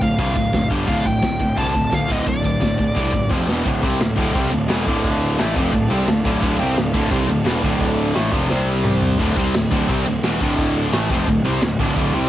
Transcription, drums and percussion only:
0.01 kick
0.19 kick, ride bell
0.36 kick
0.53 kick, snare, ride bell
0.71 kick
0.88 kick, ride bell
1.05 kick
1.23 kick, snare, ride bell
1.40 kick
1.57 kick, ride bell
1.75 kick
1.92 kick, snare, ride bell
2.10 kick
2.27 kick, ride bell
2.44 kick
2.62 kick, snare, ride bell
2.79 kick
2.96 kick, ride bell
3.13 kick
3.30 kick, high tom
3.49 snare
3.65 kick, crash
3.83 kick
4.00 snare, crash
4.18 kick
4.35 kick, crash
4.69 snare, crash
4.87 kick
5.04 kick, crash
5.39 snare, crash
5.56 kick
5.73 kick, crash
6.08 snare, crash
6.25 kick
6.43 kick, crash
6.77 snare, crash
6.94 kick
7.11 kick, crash
7.46 snare, crash
7.64 kick
7.81 kick, crash
8.15 snare, crash
8.33 kick
8.50 snare
8.84 mid tom
9.02 floor tom
9.19 kick, crash
9.37 kick
9.54 snare, crash
9.72 kick
9.89 kick, crash
10.23 snare, crash
10.41 kick
10.58 kick, crash
10.93 snare, crash
11.10 kick
11.28 kick, crash
11.62 snare, crash
11.79 kick
11.96 kick, crash

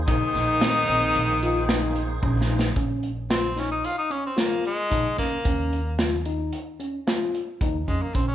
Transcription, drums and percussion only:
0.08 kick, closed hi-hat
0.35 snare, closed hi-hat
0.61 snare, closed hi-hat
0.88 closed hi-hat
1.15 closed hi-hat
1.43 closed hi-hat
1.69 snare, closed hi-hat
1.96 closed hi-hat
2.23 kick
2.41 snare
2.59 snare
2.76 kick, closed hi-hat
3.03 closed hi-hat
3.31 snare, closed hi-hat
3.57 snare, closed hi-hat
3.84 closed hi-hat
4.11 closed hi-hat
4.38 snare, closed hi-hat
4.65 closed hi-hat
4.92 kick, closed hi-hat
5.18 kick, snare, closed hi-hat
5.45 kick, closed hi-hat
5.73 closed hi-hat
5.99 snare, closed hi-hat
6.25 closed hi-hat
6.53 closed hi-hat
6.80 closed hi-hat
7.08 snare, closed hi-hat
7.35 closed hi-hat
7.61 kick, closed hi-hat
7.88 kick, closed hi-hat
8.15 kick, closed hi-hat

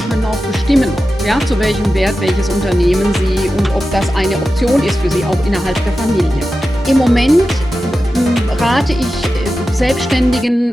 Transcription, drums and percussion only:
0.00 snare, closed hi-hat
0.11 kick, closed hi-hat, mid tom, ride, tambourine
0.22 closed hi-hat, tambourine
0.33 open hi-hat, ride, tambourine
0.44 closed hi-hat, tambourine
0.54 kick, clap, closed hi-hat, ride, tambourine
0.65 closed hi-hat, tambourine
0.76 open hi-hat, ride, tambourine
0.87 closed hi-hat, tambourine
0.98 kick, closed hi-hat, ride, tambourine
1.09 closed hi-hat, tambourine
1.19 open hi-hat, ride, tambourine
1.30 closed hi-hat, tambourine
1.41 kick, clap, closed hi-hat, ride, tambourine
1.52 closed hi-hat, tambourine
1.63 open hi-hat, mid tom, ride, tambourine
1.74 closed hi-hat, tambourine
1.85 kick, closed hi-hat, mid tom, ride, tambourine
1.95 closed hi-hat, tambourine
2.07 open hi-hat, ride, tambourine
2.17 closed hi-hat, tambourine
2.28 kick, clap, closed hi-hat, ride, tambourine
2.39 closed hi-hat, tambourine
2.50 open hi-hat, ride, tambourine
2.61 closed hi-hat, tambourine
2.72 kick, closed hi-hat, ride, tambourine
2.82 closed hi-hat, mid tom, tambourine
2.93 open hi-hat, ride, tambourine
3.04 closed hi-hat, tambourine
3.14 kick, clap, closed hi-hat, ride, tambourine
3.26 closed hi-hat, tambourine
3.37 open hi-hat, ride, tambourine
3.48 closed hi-hat, tambourine
3.58 kick, closed hi-hat, mid tom, ride, tambourine
3.69 closed hi-hat, tambourine
3.80 open hi-hat, ride, tambourine
3.91 closed hi-hat, tambourine
4.02 kick, clap, closed hi-hat, ride, tambourine
4.13 closed hi-hat, tambourine
4.24 open hi-hat, ride, tambourine
4.35 closed hi-hat, tambourine
4.45 kick, closed hi-hat, ride, tambourine
4.57 closed hi-hat, tambourine
4.67 open hi-hat, ride, tambourine
4.78 closed hi-hat, tambourine
4.89 kick, clap, closed hi-hat, ride, tambourine
4.99 closed hi-hat, tambourine
5.11 open hi-hat, mid tom, ride, tambourine
5.22 closed hi-hat, tambourine
5.32 kick, closed hi-hat, mid tom, ride, tambourine
5.43 closed hi-hat, tambourine
5.54 open hi-hat, ride, tambourine
5.65 closed hi-hat, tambourine
5.76 kick, clap, closed hi-hat, ride, tambourine
5.87 closed hi-hat, tambourine
5.98 open hi-hat, ride, tambourine
6.09 closed hi-hat, tambourine
6.20 kick, closed hi-hat, ride, tambourine
6.30 closed hi-hat, mid tom, tambourine
6.41 open hi-hat, ride, tambourine
6.52 closed hi-hat, tambourine
6.63 kick, clap, closed hi-hat, ride, tambourine
6.73 closed hi-hat, tambourine
6.85 open hi-hat, ride, tambourine
6.96 closed hi-hat, tambourine
7.07 kick, closed hi-hat, mid tom, ride, tambourine
7.17 closed hi-hat, tambourine
7.28 open hi-hat, ride, tambourine
7.39 closed hi-hat, tambourine
7.50 kick, clap, closed hi-hat, ride, tambourine
7.61 closed hi-hat, tambourine
7.72 open hi-hat, ride, tambourine
7.83 closed hi-hat, tambourine
7.93 kick, closed hi-hat, ride, tambourine
8.04 closed hi-hat, tambourine
8.15 open hi-hat, ride, tambourine
8.26 closed hi-hat, tambourine
8.37 kick, clap, closed hi-hat, ride, tambourine
8.48 closed hi-hat, tambourine
8.58 open hi-hat, mid tom, ride, tambourine
8.70 closed hi-hat, tambourine
8.80 kick, closed hi-hat, mid tom, ride, tambourine
8.91 closed hi-hat, tambourine
9.02 open hi-hat, ride, tambourine
9.13 closed hi-hat, tambourine
9.24 kick, clap, closed hi-hat, ride, tambourine
9.35 closed hi-hat, tambourine
9.46 open hi-hat, ride, tambourine
9.57 closed hi-hat, tambourine
9.67 kick, closed hi-hat, ride, tambourine
9.78 closed hi-hat, mid tom, tambourine
9.89 open hi-hat, ride, tambourine
10.00 closed hi-hat, tambourine
10.11 kick, clap, closed hi-hat, ride, tambourine
10.22 closed hi-hat, tambourine
10.33 open hi-hat, ride, tambourine

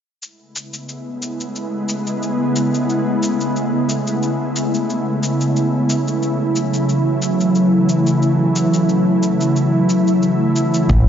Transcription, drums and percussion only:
0.22 cabasa
0.56 cabasa
0.73 cabasa
0.89 cabasa
1.22 cabasa
1.40 cabasa
1.56 cabasa
1.89 cabasa
2.07 cabasa
2.23 cabasa
2.56 cabasa
2.74 cabasa
2.90 cabasa
3.23 cabasa
3.41 cabasa
3.56 cabasa
3.89 cabasa
4.07 cabasa
4.23 cabasa
4.56 cabasa
4.74 cabasa
4.90 cabasa
5.23 cabasa
5.41 cabasa
5.56 cabasa
5.90 cabasa
6.08 cabasa
6.23 cabasa
6.56 cabasa
6.74 cabasa
6.89 cabasa
7.22 cabasa
7.40 cabasa
7.55 cabasa
7.89 cabasa
8.07 cabasa
8.22 cabasa
8.56 cabasa
8.74 cabasa
8.89 cabasa
9.23 cabasa
9.41 cabasa
9.56 cabasa
9.89 cabasa
10.07 cabasa
10.22 cabasa
10.56 cabasa
10.74 cabasa
10.89 kick, cabasa

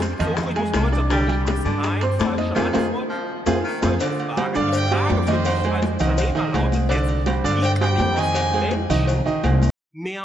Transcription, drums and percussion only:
0.00 high bongo, high conga, high timbale, maracas
0.20 high conga, low conga, high timbale, maracas
0.37 high bongo, high conga, low conga, maracas
0.55 high bongo, high conga, high timbale, maracas
0.74 high bongo, low bongo, high conga, high timbale, maracas
0.92 high bongo, maracas
1.10 high bongo, high conga, maracas
1.29 high conga, high timbale, maracas
1.46 high bongo, high conga, high timbale, maracas
1.65 high conga, maracas
1.83 high bongo, high conga, high timbale, maracas
2.01 high conga, high timbale, maracas
2.19 high bongo, low bongo, high conga, maracas
2.38 high conga, high timbale, maracas
2.56 high bongo, high conga, high timbale, maracas
2.74 high bongo, high conga, high timbale, maracas
3.46 high bongo, high conga, high timbale, maracas
3.82 high bongo, high conga, high timbale, maracas
4.00 cowbell, high conga, low agogo, maracas
4.19 high conga, low agogo, maracas
4.37 cowbell, high conga, low timbale, low agogo, maracas
4.55 high conga, maracas
4.73 cowbell, high conga, low agogo, maracas
4.91 high conga, low agogo, maracas
5.09 cowbell, high conga, low timbale, maracas
5.27 cowbell, high conga, maracas
5.45 cowbell, high conga, low agogo, maracas
5.63 high conga, low agogo, maracas
5.82 cowbell, high conga, low timbale, maracas
5.99 high conga, low conga, low agogo, maracas
6.18 cowbell, high conga, low conga, low agogo, maracas
6.36 high conga, maracas
6.54 cowbell, high conga, low timbale, low agogo, maracas
6.72 high conga, low agogo, maracas
6.89 cowbell, high conga, low agogo, maracas
7.08 high conga, low agogo, maracas
7.26 cowbell, high conga, low timbale, low agogo, maracas
7.44 high conga, maracas
7.62 cowbell, high conga, low agogo, maracas
7.81 high conga, low agogo, maracas
7.98 cowbell, high conga, low timbale, maracas
8.16 cowbell, maracas
8.35 cowbell, high conga, low agogo, maracas
8.53 high conga, low agogo, maracas
8.71 cowbell, high conga, low timbale, maracas
8.90 high conga, low conga, low agogo, maracas
9.07 cowbell, high conga, low agogo, maracas
9.26 high conga, maracas
9.43 cowbell, high conga, low timbale, low agogo, maracas
9.62 high conga, low agogo, maracas

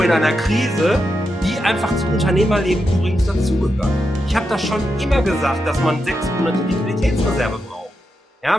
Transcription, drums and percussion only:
0.31 ride
0.45 kick, ride
0.77 snare, ride
0.93 hi-hat pedal
1.26 ride
1.41 kick, ride
1.90 hi-hat pedal
2.06 mid tom
2.22 mid tom
2.39 snare
2.54 snare
2.70 snare
2.86 snare, hi-hat pedal
3.19 kick, crash
3.34 kick
3.82 kick, hi-hat pedal, ride
4.15 ride
4.30 kick, ride
4.63 snare, ride
4.78 hi-hat pedal
5.11 kick, ride
5.26 ride
5.74 kick, hi-hat pedal, ride
6.07 ride
6.22 high tom
6.39 high tom
6.54 high tom
6.70 snare, hi-hat pedal
7.02 kick, crash
7.18 snare, open hi-hat

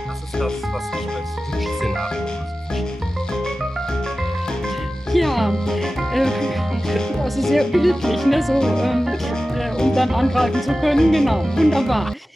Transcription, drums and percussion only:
0.04 high conga, long guiro
0.33 bombo low, bombo rim, high conga, short guiro
0.48 short guiro
0.63 bombo low, high conga, long guiro
0.93 bombo rim, high conga, short guiro
1.08 short guiro
1.22 high conga, long guiro
1.52 bombo low, bombo rim, high conga, short guiro
1.67 short guiro
1.82 bombo low, high conga, long guiro
1.97 bombo rim
2.11 bombo rim, high conga, short guiro
2.27 short guiro
2.41 high conga, long guiro
2.70 bombo low, bombo rim, high conga, short guiro
2.85 short guiro
3.00 bombo low, high conga, long guiro
3.29 bombo rim, high conga, short guiro
3.44 short guiro
3.59 high conga, long guiro
3.88 bombo low, bombo rim, high conga, short guiro
4.03 short guiro
4.18 bombo low, high conga, long guiro
4.48 bombo rim, high conga, short guiro
4.63 high conga, short guiro
4.78 low conga, long guiro
5.07 bombo low, bombo rim, short guiro
5.22 low conga, short guiro
5.37 high conga, long guiro
5.66 high conga, short guiro
5.81 short guiro
5.96 high conga, low conga, long guiro
6.25 high conga, short guiro
6.40 short guiro
6.55 high conga, long guiro
6.84 high conga, short guiro
6.98 short guiro
7.13 high conga, low conga, long guiro
7.43 high conga, short guiro
7.58 short guiro
7.73 high conga, long guiro
8.02 high conga, short guiro
8.16 short guiro
8.32 high conga, low conga, long guiro
8.61 high conga, short guiro
8.75 short guiro
8.90 high conga, long guiro
9.19 high conga, short guiro
9.34 short guiro
9.49 high conga, low conga, long guiro
9.78 high conga, low conga, short guiro
9.93 short guiro
10.08 bombo low, high conga, long guiro
10.23 bombo rim
10.38 bombo rim, high conga, short guiro
10.53 short guiro
10.68 high conga, low conga, long guiro
10.97 bombo low, bombo rim, high conga, short guiro
11.13 short guiro
11.27 bombo low, high conga, low conga, long guiro
11.57 bombo rim, high conga, short guiro
11.72 short guiro
11.86 high conga, low conga, long guiro

